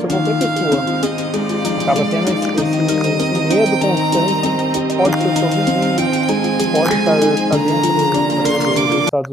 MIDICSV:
0, 0, Header, 1, 6, 480
1, 0, Start_track
1, 0, Tempo, 618557
1, 80, Time_signature, 4, 2, 24, 8
1, 7056, End_track
2, 0, Start_track
2, 0, Title_t, "Violin"
2, 0, Program_c, 0, 40
2, 82, Note_on_c, 0, 77, 92
2, 802, Note_on_c, 0, 75, 79
2, 813, Note_off_c, 0, 77, 0
2, 1040, Note_on_c, 0, 74, 89
2, 1052, Note_off_c, 0, 75, 0
2, 2001, Note_on_c, 0, 75, 99
2, 2013, Note_off_c, 0, 74, 0
2, 2721, Note_on_c, 0, 79, 100
2, 2732, Note_off_c, 0, 75, 0
2, 2961, Note_on_c, 0, 82, 97
2, 2972, Note_off_c, 0, 79, 0
2, 3680, Note_off_c, 0, 82, 0
2, 3863, Note_on_c, 0, 79, 65
2, 3921, Note_on_c, 0, 77, 96
2, 3933, Note_off_c, 0, 79, 0
2, 4639, Note_on_c, 0, 79, 89
2, 4651, Note_off_c, 0, 77, 0
2, 4878, Note_on_c, 0, 80, 104
2, 4889, Note_off_c, 0, 79, 0
2, 5842, Note_on_c, 0, 82, 101
2, 5853, Note_off_c, 0, 80, 0
2, 6559, Note_on_c, 0, 84, 102
2, 6570, Note_off_c, 0, 82, 0
2, 6801, Note_on_c, 0, 86, 107
2, 6813, Note_off_c, 0, 84, 0
2, 7056, Note_off_c, 0, 86, 0
2, 7056, End_track
3, 0, Start_track
3, 0, Title_t, "Synth arpeggio sound"
3, 0, Program_c, 1, 84
3, 316, Note_on_c, 1, 65, 77
3, 386, Note_off_c, 1, 65, 0
3, 435, Note_on_c, 1, 68, 76
3, 483, Note_off_c, 1, 68, 0
3, 557, Note_on_c, 1, 63, 95
3, 604, Note_off_c, 1, 63, 0
3, 678, Note_on_c, 1, 65, 70
3, 724, Note_off_c, 1, 65, 0
3, 798, Note_on_c, 1, 68, 99
3, 844, Note_off_c, 1, 68, 0
3, 918, Note_on_c, 1, 72, 76
3, 964, Note_off_c, 1, 72, 0
3, 1037, Note_on_c, 1, 68, 79
3, 1107, Note_off_c, 1, 68, 0
3, 1160, Note_on_c, 1, 65, 68
3, 1205, Note_off_c, 1, 65, 0
3, 1279, Note_on_c, 1, 63, 93
3, 1325, Note_off_c, 1, 63, 0
3, 1761, Note_on_c, 1, 65, 76
3, 1829, Note_off_c, 1, 65, 0
3, 1880, Note_on_c, 1, 68, 74
3, 1925, Note_off_c, 1, 68, 0
3, 2001, Note_on_c, 1, 63, 101
3, 2046, Note_off_c, 1, 63, 0
3, 2121, Note_on_c, 1, 67, 74
3, 2166, Note_off_c, 1, 67, 0
3, 2242, Note_on_c, 1, 70, 97
3, 2286, Note_off_c, 1, 70, 0
3, 2361, Note_on_c, 1, 72, 75
3, 2406, Note_off_c, 1, 72, 0
3, 2479, Note_on_c, 1, 70, 83
3, 2548, Note_off_c, 1, 70, 0
3, 2602, Note_on_c, 1, 67, 71
3, 2646, Note_off_c, 1, 67, 0
3, 2720, Note_on_c, 1, 63, 103
3, 2765, Note_off_c, 1, 63, 0
3, 3200, Note_on_c, 1, 63, 74
3, 3268, Note_off_c, 1, 63, 0
3, 3318, Note_on_c, 1, 63, 90
3, 3365, Note_off_c, 1, 63, 0
3, 3438, Note_on_c, 1, 75, 92
3, 3485, Note_off_c, 1, 75, 0
3, 3560, Note_on_c, 1, 70, 94
3, 3605, Note_off_c, 1, 70, 0
3, 3679, Note_on_c, 1, 63, 76
3, 3725, Note_off_c, 1, 63, 0
3, 3799, Note_on_c, 1, 75, 71
3, 3845, Note_off_c, 1, 75, 0
3, 3919, Note_on_c, 1, 68, 80
3, 3988, Note_off_c, 1, 68, 0
3, 4041, Note_on_c, 1, 65, 71
3, 4086, Note_off_c, 1, 65, 0
3, 4159, Note_on_c, 1, 63, 100
3, 4205, Note_off_c, 1, 63, 0
3, 4638, Note_on_c, 1, 65, 75
3, 4707, Note_off_c, 1, 65, 0
3, 4759, Note_on_c, 1, 68, 77
3, 4805, Note_off_c, 1, 68, 0
3, 4880, Note_on_c, 1, 63, 103
3, 4925, Note_off_c, 1, 63, 0
3, 4999, Note_on_c, 1, 65, 69
3, 5045, Note_off_c, 1, 65, 0
3, 5117, Note_on_c, 1, 68, 100
3, 5164, Note_off_c, 1, 68, 0
3, 5237, Note_on_c, 1, 72, 68
3, 5284, Note_off_c, 1, 72, 0
3, 5358, Note_on_c, 1, 68, 82
3, 5427, Note_off_c, 1, 68, 0
3, 5479, Note_on_c, 1, 65, 76
3, 5525, Note_off_c, 1, 65, 0
3, 5599, Note_on_c, 1, 63, 101
3, 5645, Note_off_c, 1, 63, 0
3, 6078, Note_on_c, 1, 65, 73
3, 6147, Note_off_c, 1, 65, 0
3, 6196, Note_on_c, 1, 70, 76
3, 6243, Note_off_c, 1, 70, 0
3, 6316, Note_on_c, 1, 62, 102
3, 6363, Note_off_c, 1, 62, 0
3, 6434, Note_on_c, 1, 65, 70
3, 6482, Note_off_c, 1, 65, 0
3, 6554, Note_on_c, 1, 70, 99
3, 6603, Note_off_c, 1, 70, 0
3, 6677, Note_on_c, 1, 74, 77
3, 6724, Note_off_c, 1, 74, 0
3, 6796, Note_on_c, 1, 70, 81
3, 6866, Note_off_c, 1, 70, 0
3, 6918, Note_on_c, 1, 65, 72
3, 6964, Note_off_c, 1, 65, 0
3, 7056, End_track
4, 0, Start_track
4, 0, Title_t, "String section"
4, 0, Program_c, 2, 48
4, 0, Note_on_c, 2, 46, 76
4, 0, Note_on_c, 2, 58, 78
4, 0, Note_on_c, 2, 65, 74
4, 0, Note_on_c, 2, 74, 65
4, 77, Note_on_c, 2, 56, 71
4, 79, Note_off_c, 2, 46, 0
4, 158, Note_on_c, 2, 63, 73
4, 427, Note_on_c, 2, 67, 65
4, 795, Note_on_c, 2, 77, 90
4, 847, Note_off_c, 2, 74, 0
4, 848, Note_off_c, 2, 58, 0
4, 848, Note_off_c, 2, 65, 0
4, 1998, Note_on_c, 2, 48, 71
4, 1999, Note_off_c, 2, 56, 0
4, 2054, Note_on_c, 2, 70, 72
4, 2095, Note_on_c, 2, 60, 75
4, 2528, Note_on_c, 2, 75, 80
4, 2766, Note_off_c, 2, 67, 0
4, 2767, Note_off_c, 2, 63, 0
4, 2767, Note_off_c, 2, 77, 0
4, 3919, Note_off_c, 2, 48, 0
4, 3919, Note_on_c, 2, 53, 81
4, 4096, Note_on_c, 2, 68, 65
4, 4686, Note_off_c, 2, 70, 0
4, 5833, Note_on_c, 2, 46, 87
4, 5838, Note_off_c, 2, 75, 0
4, 5839, Note_off_c, 2, 53, 0
4, 5878, Note_on_c, 2, 58, 75
4, 5979, Note_on_c, 2, 65, 84
4, 6570, Note_on_c, 2, 74, 91
4, 6606, Note_off_c, 2, 68, 0
4, 6607, Note_off_c, 2, 60, 0
4, 7056, Note_off_c, 2, 46, 0
4, 7056, Note_off_c, 2, 58, 0
4, 7056, Note_off_c, 2, 65, 0
4, 7056, Note_off_c, 2, 74, 0
4, 7056, End_track
5, 0, Start_track
5, 0, Title_t, "Upright piano"
5, 0, Program_c, 3, 0
5, 0, Control_c, 3, 64, 127
5, 0, Note_on_c, 3, 50, 75
5, 0, Note_on_c, 3, 53, 65
5, 0, Note_on_c, 3, 62, 70
5, 0, Note_on_c, 3, 70, 67
5, 76, Note_on_c, 3, 51, 92
5, 89, Control_c, 3, 64, 0
5, 90, Note_off_c, 3, 70, 0
5, 91, Note_off_c, 3, 62, 0
5, 92, Note_off_c, 3, 53, 0
5, 93, Note_off_c, 3, 50, 0
5, 235, Control_c, 3, 64, 127
5, 306, Note_off_c, 3, 51, 0
5, 317, Note_on_c, 3, 51, 69
5, 547, Note_off_c, 3, 51, 0
5, 557, Note_on_c, 3, 60, 89
5, 785, Note_off_c, 3, 60, 0
5, 797, Note_on_c, 3, 60, 73
5, 1026, Note_off_c, 3, 60, 0
5, 1037, Note_on_c, 3, 56, 77
5, 1267, Note_off_c, 3, 56, 0
5, 1278, Note_on_c, 3, 53, 67
5, 1416, Note_off_c, 3, 53, 0
5, 1519, Note_on_c, 3, 56, 91
5, 1748, Note_off_c, 3, 56, 0
5, 1761, Note_on_c, 3, 63, 71
5, 1988, Note_off_c, 3, 63, 0
5, 2001, Note_on_c, 3, 51, 97
5, 2009, Control_c, 3, 64, 0
5, 2170, Control_c, 3, 64, 127
5, 2228, Note_off_c, 3, 51, 0
5, 2239, Note_on_c, 3, 55, 69
5, 2467, Note_off_c, 3, 55, 0
5, 2478, Note_on_c, 3, 60, 65
5, 2616, Note_off_c, 3, 60, 0
5, 2717, Note_on_c, 3, 60, 71
5, 2946, Note_off_c, 3, 60, 0
5, 2959, Note_on_c, 3, 51, 78
5, 3096, Note_off_c, 3, 51, 0
5, 3197, Note_on_c, 3, 55, 69
5, 3335, Note_off_c, 3, 55, 0
5, 3440, Note_on_c, 3, 60, 68
5, 3668, Note_off_c, 3, 60, 0
5, 3681, Note_on_c, 3, 67, 67
5, 3908, Note_off_c, 3, 67, 0
5, 3921, Note_on_c, 3, 51, 94
5, 3929, Control_c, 3, 64, 0
5, 4066, Control_c, 3, 64, 127
5, 4148, Note_off_c, 3, 51, 0
5, 4161, Note_on_c, 3, 51, 69
5, 4388, Note_off_c, 3, 51, 0
5, 4400, Note_on_c, 3, 60, 93
5, 4628, Note_off_c, 3, 60, 0
5, 4641, Note_on_c, 3, 60, 75
5, 4868, Note_off_c, 3, 60, 0
5, 4881, Note_on_c, 3, 56, 83
5, 5108, Note_off_c, 3, 56, 0
5, 5118, Note_on_c, 3, 53, 66
5, 5256, Note_off_c, 3, 53, 0
5, 5359, Note_on_c, 3, 56, 99
5, 5587, Note_off_c, 3, 56, 0
5, 5596, Note_on_c, 3, 63, 73
5, 5826, Note_off_c, 3, 63, 0
5, 5838, Note_on_c, 3, 50, 99
5, 5850, Control_c, 3, 64, 0
5, 6005, Control_c, 3, 64, 127
5, 6067, Note_off_c, 3, 50, 0
5, 6078, Note_on_c, 3, 53, 71
5, 6307, Note_off_c, 3, 53, 0
5, 6319, Note_on_c, 3, 62, 75
5, 6456, Note_off_c, 3, 62, 0
5, 6558, Note_on_c, 3, 62, 77
5, 6787, Note_off_c, 3, 62, 0
5, 6799, Note_on_c, 3, 50, 86
5, 6936, Note_off_c, 3, 50, 0
5, 7056, End_track
6, 0, Start_track
6, 0, Title_t, "Drums"
6, 76, Note_on_c, 9, 42, 37
6, 153, Note_off_c, 9, 42, 0
6, 197, Note_on_c, 9, 42, 20
6, 275, Note_off_c, 9, 42, 0
6, 318, Note_on_c, 9, 42, 75
6, 395, Note_off_c, 9, 42, 0
6, 438, Note_on_c, 9, 42, 29
6, 516, Note_off_c, 9, 42, 0
6, 558, Note_on_c, 9, 42, 37
6, 635, Note_off_c, 9, 42, 0
6, 678, Note_on_c, 9, 42, 21
6, 756, Note_off_c, 9, 42, 0
6, 797, Note_on_c, 9, 42, 64
6, 875, Note_off_c, 9, 42, 0
6, 917, Note_on_c, 9, 42, 30
6, 995, Note_off_c, 9, 42, 0
6, 1038, Note_on_c, 9, 42, 40
6, 1115, Note_off_c, 9, 42, 0
6, 1159, Note_on_c, 9, 42, 20
6, 1237, Note_off_c, 9, 42, 0
6, 1279, Note_on_c, 9, 42, 67
6, 1357, Note_off_c, 9, 42, 0
6, 1400, Note_on_c, 9, 42, 30
6, 1477, Note_off_c, 9, 42, 0
6, 1520, Note_on_c, 9, 42, 40
6, 1598, Note_off_c, 9, 42, 0
6, 1639, Note_on_c, 9, 42, 18
6, 1716, Note_off_c, 9, 42, 0
6, 1759, Note_on_c, 9, 42, 72
6, 1837, Note_off_c, 9, 42, 0
6, 1880, Note_on_c, 9, 42, 30
6, 1957, Note_off_c, 9, 42, 0
6, 1999, Note_on_c, 9, 42, 39
6, 2077, Note_off_c, 9, 42, 0
6, 2118, Note_on_c, 9, 42, 19
6, 2196, Note_off_c, 9, 42, 0
6, 2238, Note_on_c, 9, 42, 73
6, 2316, Note_off_c, 9, 42, 0
6, 2359, Note_on_c, 9, 42, 30
6, 2437, Note_off_c, 9, 42, 0
6, 2480, Note_on_c, 9, 42, 36
6, 2558, Note_off_c, 9, 42, 0
6, 2600, Note_on_c, 9, 42, 22
6, 2677, Note_off_c, 9, 42, 0
6, 2720, Note_on_c, 9, 42, 62
6, 2797, Note_off_c, 9, 42, 0
6, 2840, Note_on_c, 9, 42, 29
6, 2918, Note_off_c, 9, 42, 0
6, 2961, Note_on_c, 9, 42, 41
6, 3038, Note_off_c, 9, 42, 0
6, 3081, Note_on_c, 9, 42, 21
6, 3158, Note_off_c, 9, 42, 0
6, 3200, Note_on_c, 9, 42, 67
6, 3278, Note_off_c, 9, 42, 0
6, 3321, Note_on_c, 9, 42, 30
6, 3399, Note_off_c, 9, 42, 0
6, 3441, Note_on_c, 9, 42, 40
6, 3518, Note_off_c, 9, 42, 0
6, 3561, Note_on_c, 9, 42, 20
6, 3639, Note_off_c, 9, 42, 0
6, 3678, Note_on_c, 9, 42, 69
6, 3756, Note_off_c, 9, 42, 0
6, 3800, Note_on_c, 9, 42, 31
6, 3878, Note_off_c, 9, 42, 0
6, 3919, Note_on_c, 9, 42, 41
6, 3996, Note_off_c, 9, 42, 0
6, 4040, Note_on_c, 9, 42, 19
6, 4117, Note_off_c, 9, 42, 0
6, 4159, Note_on_c, 9, 42, 69
6, 4236, Note_off_c, 9, 42, 0
6, 4279, Note_on_c, 9, 42, 31
6, 4357, Note_off_c, 9, 42, 0
6, 4399, Note_on_c, 9, 42, 37
6, 4477, Note_off_c, 9, 42, 0
6, 4519, Note_on_c, 9, 42, 21
6, 4597, Note_off_c, 9, 42, 0
6, 4639, Note_on_c, 9, 42, 65
6, 4716, Note_off_c, 9, 42, 0
6, 4760, Note_on_c, 9, 42, 30
6, 4837, Note_off_c, 9, 42, 0
6, 4878, Note_on_c, 9, 42, 39
6, 4956, Note_off_c, 9, 42, 0
6, 4999, Note_on_c, 9, 42, 19
6, 5077, Note_off_c, 9, 42, 0
6, 5118, Note_on_c, 9, 42, 69
6, 5196, Note_off_c, 9, 42, 0
6, 5240, Note_on_c, 9, 42, 30
6, 5317, Note_off_c, 9, 42, 0
6, 5361, Note_on_c, 9, 26, 67
6, 5361, Note_on_c, 9, 42, 42
6, 5438, Note_off_c, 9, 26, 0
6, 5438, Note_off_c, 9, 42, 0
6, 5479, Note_on_c, 9, 42, 18
6, 5557, Note_off_c, 9, 42, 0
6, 5600, Note_on_c, 9, 42, 72
6, 5677, Note_off_c, 9, 42, 0
6, 5719, Note_on_c, 9, 42, 30
6, 5796, Note_off_c, 9, 42, 0
6, 5839, Note_on_c, 9, 42, 37
6, 5917, Note_off_c, 9, 42, 0
6, 5960, Note_on_c, 9, 42, 20
6, 6037, Note_off_c, 9, 42, 0
6, 6080, Note_on_c, 9, 42, 68
6, 6157, Note_off_c, 9, 42, 0
6, 6200, Note_on_c, 9, 42, 29
6, 6277, Note_off_c, 9, 42, 0
6, 6320, Note_on_c, 9, 42, 37
6, 6397, Note_off_c, 9, 42, 0
6, 6440, Note_on_c, 9, 42, 19
6, 6518, Note_off_c, 9, 42, 0
6, 6560, Note_on_c, 9, 42, 66
6, 6637, Note_off_c, 9, 42, 0
6, 6681, Note_on_c, 9, 42, 27
6, 6759, Note_off_c, 9, 42, 0
6, 6800, Note_on_c, 9, 42, 42
6, 6878, Note_off_c, 9, 42, 0
6, 6921, Note_on_c, 9, 42, 19
6, 6998, Note_off_c, 9, 42, 0
6, 7056, End_track
0, 0, End_of_file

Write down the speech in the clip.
ser qualquer pessoa. Acaba tendo esse, esse, esse medo constante de que pode ser o seu vizinho, que pode estar tá, tá dentro ali do, dos Estados